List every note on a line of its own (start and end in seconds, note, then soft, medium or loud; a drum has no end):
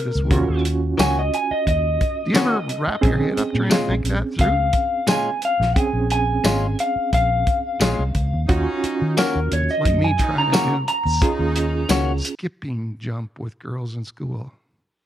0.00 0.26 A#3 medium
0.00 0.26 C#4 medium
0.00 0.26 G#4 medium
0.00 0.61 A#4 loud
0.15 0.29 C#2 medium
0.31 0.47 D#2 medium
0.31 2.99 C#4 medium
0.31 2.99 F4 medium
0.31 2.99 F#4 medium
0.31 kick loud
0.31 closed hi-hat medium
0.49 0.93 D#2 medium
0.65 closed hi-hat medium
0.98 1.29 C#2 loud
0.98 1.20 D#3 medium
0.98 1.20 A#3 medium
0.98 1.20 C#4 medium
0.98 1.21 F#4 loud
0.98 1.17 G#5 medium
0.98 snare loud
0.98 closed hi-hat medium
0.98 tambourine loud
1.19 1.33 D#5 medium
1.34 1.51 G#5 medium
1.34 closed hi-hat medium
1.51 1.67 D#5 medium
1.51 muted fingered electric bass stroke soft
1.67 1.97 D#2 loud
1.67 3.68 D#5 medium
1.67 kick medium
1.67 closed hi-hat medium
2.01 kick medium
2.01 closed hi-hat soft
2.34 2.56 D#3 medium
2.34 2.56 A#3 medium
2.34 2.57 C#4 medium
2.34 2.57 F#4 medium
2.34 snare loud
2.34 closed hi-hat medium
2.34 tambourine loud
2.69 closed hi-hat medium
2.87 muted fingered electric bass stroke soft
3.01 3.19 A#1 loud
3.01 5.71 C4 medium
3.01 5.71 C#4 medium
3.01 5.71 G#4 medium
3.01 kick loud
3.01 closed hi-hat medium
3.37 muted fingered electric bass stroke soft
3.37 closed hi-hat medium
3.54 3.69 A#2 medium
3.70 3.92 A#2 loud
3.70 3.92 G#3 loud
3.70 3.93 C#4 loud
3.70 3.93 F4 loud
3.70 snare loud
3.70 closed hi-hat medium
3.70 tambourine loud
3.88 4.03 A#1 medium
4.04 4.21 A#1 medium
4.04 closed hi-hat medium
4.39 4.70 C#2 loud
4.39 5.06 F5 loud
4.39 kick medium
4.39 closed hi-hat medium
4.73 kick medium
4.73 closed hi-hat medium
5.07 5.29 A#2 medium
5.07 5.29 G#3 medium
5.07 5.29 C#4 medium
5.07 5.29 F4 medium
5.07 5.42 G#5 medium
5.07 snare loud
5.07 closed hi-hat medium
5.07 tambourine loud
5.42 5.78 F5 medium
5.42 closed hi-hat medium
5.60 5.74 A#1 medium
5.60 snare soft
5.76 8.45 C4 medium
5.76 8.45 C#4 medium
5.76 8.45 G#4 medium
5.76 6.10 G#5 medium
5.76 kick loud
5.76 closed hi-hat medium
5.93 6.38 A#1 medium
6.10 6.77 G#5 medium
6.10 closed hi-hat medium
6.44 6.74 G#1 medium
6.44 6.65 A#2 medium
6.44 6.66 G#3 medium
6.44 6.66 C#4 medium
6.44 6.66 F4 medium
6.44 snare loud
6.44 closed hi-hat medium
6.44 tambourine loud
6.79 7.12 F5 medium
6.79 closed hi-hat medium
6.96 muted fingered electric bass stroke soft
7.13 7.43 A#1 loud
7.13 8.46 F5 medium
7.13 kick medium
7.13 closed hi-hat medium
7.47 kick medium
7.47 closed hi-hat medium
7.80 7.96 A#1 medium
7.80 8.01 A#2 medium
7.80 8.02 G#3 medium
7.80 8.02 C#4 medium
7.80 8.03 F4 medium
7.80 snare loud
7.80 closed hi-hat medium
7.80 tambourine loud
7.99 8.13 C2 medium
8.15 8.31 C#2 medium
8.15 kick medium
8.15 closed hi-hat medium
8.33 8.47 D#2 medium
8.47 8.65 D#2 medium
8.47 9.17 D#3 medium
8.47 9.16 C#4 medium
8.47 11.18 C#4 medium
8.47 9.17 D#4 medium
8.47 11.18 F4 medium
8.47 11.18 F#4 medium
8.47 kick loud
8.47 closed hi-hat medium
8.84 muted fingered electric bass stroke soft
8.84 closed hi-hat medium
9.02 9.15 D#3 medium
9.17 9.38 D#3 medium
9.17 9.39 A#3 medium
9.17 9.39 C#4 medium
9.17 9.39 F#4 medium
9.17 9.51 A#4 medium
9.17 snare loud
9.17 closed hi-hat medium
9.17 tambourine loud
9.35 9.49 D#2 medium
9.52 9.67 D#2 medium
9.52 9.70 C#5 loud
9.52 closed hi-hat medium
9.71 10.03 D#5 medium
9.85 10.16 F#2 loud
9.85 kick medium
9.85 closed hi-hat medium
10.04 10.37 G#5 medium
10.18 10.71 D#3 medium
10.18 10.71 C#4 medium
10.18 10.71 D#4 medium
10.18 kick medium
10.18 closed hi-hat medium
10.38 10.86 A#5 medium
10.53 10.74 D#3 medium
10.53 10.75 A#3 medium
10.53 10.75 C#4 medium
10.53 10.75 F#4 medium
10.53 snare loud
10.53 closed hi-hat medium
10.53 tambourine loud
10.88 12.35 A#5 medium
10.88 closed hi-hat medium
11.05 11.20 D#2 medium
11.21 11.90 D#3 medium
11.21 11.89 C#4 medium
11.21 12.35 C#4 medium
11.21 11.90 D#4 medium
11.21 12.35 F4 medium
11.21 12.35 G#4 medium
11.21 kick loud
11.21 closed hi-hat medium
11.39 11.84 D#2 medium
11.56 closed hi-hat medium
11.89 12.20 C#2 loud
11.89 12.11 D#3 medium
11.89 12.11 A#3 medium
11.89 12.12 C#4 loud
11.89 12.12 F#4 loud
11.89 snare loud
11.89 closed hi-hat medium
11.89 tambourine loud
12.25 closed hi-hat medium